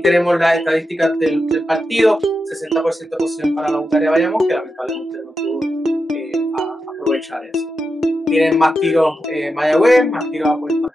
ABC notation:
X:1
M:9/8
L:1/8
Q:3/8=83
K:Em
V:1 name="Synth arpeggio sound"
G2 E2 E D E D E | G2 E2 E D E D E | F2 E2 E D E D E | F2 E2 E D E D E |
G2 E2 E D E D E |]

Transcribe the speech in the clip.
tenemos las estadísticas del, del partido, 60% de posición para la Uncaria Bayamón, que lamentablemente no pudo eh, a- aprovechar eso. Tienen más tiros eh, Mayagüez, más tiros a puertas